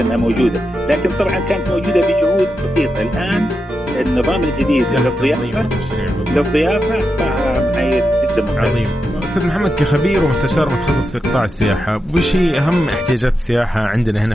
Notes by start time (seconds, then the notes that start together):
Already playing: F2
0.00 A3 A4 C5, high conga
0.06 high timbale
0.18 A#1, high conga, low timbale
0.31 low timbale
0.36 F3 F4 F5, low bongo, high conga, claves
0.43 low timbale
0.55 F3 F4 F5, cowbell, high conga
0.73 A#3 F4 A4 D5, high conga
0.92 cowbell, high conga, low timbale, low agogo, claves
1.09 G1 A#3 A#4 D5, cowbell, high conga
1.28 G3 G4 G5, cowbell, high conga, low conga, low agogo, claves
1.48 A#3 A#4 D5, high conga, low agogo
1.65 A#1 D5, cowbell, high conga, low timbale
1.84 F3 F4 D5 F5, cowbell, high conga, low agogo
2.02 cowbell, high conga, low agogo, claves
2.21 A#3 A#4 D5, high conga
2.39 cowbell, high conga, low timbale, low agogo
2.57 F1 A3 A4 C5, cowbell, high conga
2.76 cowbell, high conga, low agogo, claves
2.95 A3 A4 C5, high conga, low agogo
3.12 A#1, cowbell, high conga, low timbale
3.31 F3 F4 F5, high conga, low agogo, claves
3.50 F3 F4 F5, cowbell
3.68 A#3 F4 A4 D5, high conga
3.87 cowbell, high conga, low timbale, low agogo, claves
4.05 G1 A#3 A#4 D5, cowbell, high conga
4.24 G3 G4 A#4 G5, cowbell, high conga, low conga, low agogo, claves
4.42 A#3 A#4 D5, high conga, low conga, low agogo
4.60 A#1 C5, cowbell, high conga, low timbale
4.79 F3 F4 A#4 F5, cowbell, high conga, low agogo
4.97 cowbell, high conga, high timbale, low agogo, claves
5.17 A#3 A#4 D5, high conga
5.34 cowbell, high conga, high timbale, low agogo
5.52 F1 A3 A4 C5, cowbell, high conga
5.71 cowbell, high conga, low timbale, low agogo, claves
5.90 A3 A4 C5, high conga, low timbale, low agogo
6.08 A#1, cowbell, high conga, low timbale
6.26 F3 F4 F5, high conga, low timbale, low agogo, claves
6.45 F3 F4 F5, cowbell, high conga
6.63 A#3 F4 A4 D5, high conga
6.82 cowbell, high conga, low timbale, low agogo, claves
6.99 G1 A#3 A#4 D5, cowbell, high conga
7.18 G3 G4 A#4 G5, cowbell, high conga, low conga, low agogo, claves
7.37 A#3 A#4 C5 D5, high conga, low conga, low agogo
7.55 A#1 D5, cowbell, high conga, low timbale
7.74 F3 F4 D5 F5, cowbell, high conga, low agogo
7.92 cowbell, high conga, low agogo, claves
8.11 A#3 A#4 D5, high conga
8.29 cowbell, high conga, low timbale, low agogo
8.47 F1 A3 A4 C5, cowbell, high conga
8.65 cowbell, high conga, low agogo, claves
8.85 A3 A4 C5, high conga, low agogo
9.03 A#1, cowbell, high conga, low timbale
9.22 F3 F4 F5, high conga, low agogo, claves
9.40 F3 F4 F5, cowbell, high conga
9.59 A#3 F4 A4 D5, high conga
9.77 cowbell, high conga, low timbale, low agogo, claves
9.96 G1 A#3 A#4 D5, cowbell, high conga
10.14 G3 G4 A#4 G5, cowbell, high conga, low conga, low agogo, claves
10.32 A#3 A#4 D5, high conga, low conga, low agogo
10.51 A#1 C5, cowbell, high conga, low timbale
10.69 F3 F4 A#4 F5, cowbell, low agogo
10.87 A#1 D4 F4 A#4, cowbell, high conga, high timbale, claves
11.23 A#1 D4 F4 A#4, cowbell, high conga, high timbale, claves
11.60 F2 F4 A4 C5, cowbell, high conga, high timbale, claves
12.16 F2 F4 A4 C5, cowbell, high conga, high timbale, claves
12.34 F3 F4 F5, cowbell, high conga
12.53 A#3 A#4 D5, high conga
12.72 C5, cowbell, high conga, low timbale, low agogo, claves
12.89 G1 A#3 A#4 D5, cowbell, high conga
13.08 F3 F4 F5, cowbell, high conga, low conga, low agogo, claves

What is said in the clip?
إنها موجودة. لكن طبعا كانت موجودة بجهود بسيطة. الآن النظام الجديد للضيافة وتشريع بالضبط. للضيافة اعطاها معايير جدا ممتازة. عظيم. أستاذ محمد كخبير ومستشار متخصص في قطاع السياحة وش هي أهم احتياجات السياحة عندنا هنا